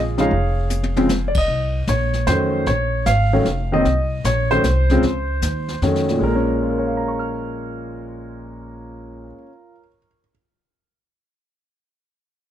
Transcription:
Already playing: A#1 F4 G#4
0.18 C#3 F3 G#3 D#4 G#4 C#5 F5, snare
0.31 F1, brush sweep, kick
0.70 hi-hat pedal, high tom
0.83 high tom
0.97 C#3 F3 G#3 C4, high tom
1.09 snare, hi-hat pedal
1.28 D5
1.34 D#5, kick, ride
1.48 C2, brush sweep
1.87 A#1 C#5, kick, snare, hi-hat pedal
2.13 snare
2.27 F2 D#3 F#3 A3 C#4 C5, kick, snare, hi-hat pedal
2.66 A#1 C#5, brush sweep, kick, snare
3.06 G#1 F5, kick, snare, hi-hat pedal
3.33 D#3 F#3 A3 C#4
3.45 F1, kick, snare
3.72 D#3 F#3 A#3 C4 D#5
3.85 C2, brush sweep, kick, snare
4.24 A#1 C#5, kick, snare, hi-hat pedal
4.51 D#3 F#3 A3 C#4 C5, snare
4.64 C2, kick, snare, hi-hat pedal
4.90 C#3 F3 G#3 C4, snare
5.03 C#2, brush sweep, kick, snare
5.42 D#2, kick, snare, hi-hat pedal
5.68 snare
5.82 F2 D#3 F#3 A3 C#4, kick, snare
5.95 snare
6.09 A#2, snare
6.19 A#1 G#3
6.23 A#3 A#4
6.35 C#4
6.62 F4
6.70 A#4
6.78 C#5
6.87 F5
6.97 A#5
7.08 C#6
7.19 F6

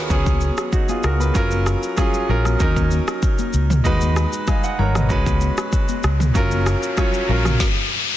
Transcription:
Already playing: D#2 F#3 B3 D#4 F4 F#4 G#4 A#4 B4 C#5 D#5 F5
0.09 C#2 F#3 B3 C#4 G#4, kick, shaker
0.26 kick, high conga, shaker
0.41 high conga, shaker
0.58 cross-stick, shaker
0.73 D#4 F#4, kick, shaker
0.89 F4 G#4, high conga, shaker
1.03 C#2 F#4 A#4, cross-stick, shaker
1.20 G#4 B4, high conga, shaker
1.34 F#1 F#3 C#4 F4 A#4, kick, low conga, shaker
1.51 high conga, shaker
1.66 cross-stick, shaker
1.83 shaker
1.96 F#3 C#4 F4 G#4, kick, cross-stick, low conga, shaker
2.14 shaker
2.28 A#1 F#3 C#4 F4 A#4, low conga
2.45 cross-stick, high conga, shaker
2.59 D#2 F#3 C#4 D#4 A#4, kick, shaker
2.76 kick, high conga, shaker
2.91 high conga, shaker
3.08 cross-stick, shaker
3.23 kick, shaker
3.39 high conga, shaker
3.53 C#2, shaker
3.70 mid tom, high conga, shaker
3.84 D#2 G#3 D#4 F#4 B4, kick, low conga, shaker
4.01 high conga, shaker
4.16 cross-stick, shaker
4.33 shaker
4.47 D#5 F5 G#5, kick, cross-stick, low conga, shaker
4.64 D#5 F#5, shaker
4.79 G#1 A#4 C#5 A#5, low conga
4.95 B4 D#5, cross-stick, mid tom, high conga, shaker
5.09 C#2 G#3 C#4 F#4 B4, kick, riser, shaker
5.26 kick, high conga, shaker
5.41 high conga, shaker
5.58 cross-stick, shaker
5.73 kick, shaker
5.89 high conga, shaker
6.03 C#2, cross-stick, shaker
6.20 mid tom, high conga, shaker
6.34 F#1 F#3 C#4 F4 A#4, kick, low conga, shaker
6.51 high conga, shaker
6.66 cross-stick, shaker
6.83 shaker
6.96 F#3 C#4 F4 C#5, kick, cross-stick, low conga, shaker
7.14 shaker
7.28 A#1 F#3 C#4 F4 A#4, low conga
7.45 cross-stick, mid tom, high conga, shaker
7.60 kick, snare

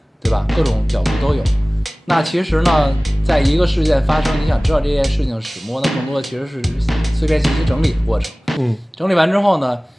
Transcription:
0.25 G#1, kick, closed hi-hat
0.49 snare
0.66 closed hi-hat
0.90 closed hi-hat
1.06 snare, closed hi-hat
1.29 kick
1.45 kick, closed hi-hat
1.86 closed hi-hat
2.10 snare
2.26 closed hi-hat
2.49 G#1
2.65 snare, closed hi-hat
3.05 G#1, closed hi-hat
3.29 snare
3.45 kick, closed hi-hat
3.85 closed hi-hat
4.09 D#1, snare
4.25 snare, closed hi-hat
4.48 kick
4.65 D#1, kick, closed hi-hat
5.04 G#1, closed hi-hat
5.45 open hi-hat
5.84 snare, closed hi-hat
6.24 closed hi-hat
6.64 A1, kick, closed hi-hat
6.89 snare
7.04 closed hi-hat
7.28 closed hi-hat
7.44 snare, closed hi-hat
7.68 kick
7.84 kick, closed hi-hat
8.24 closed hi-hat
8.48 snare

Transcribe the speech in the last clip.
对吧？各种角度都有。那其实呢，在一个事件发生，你想知道这件事情始末，那更多的其实是碎片信息整理的过程。嗯，整理完之后呢，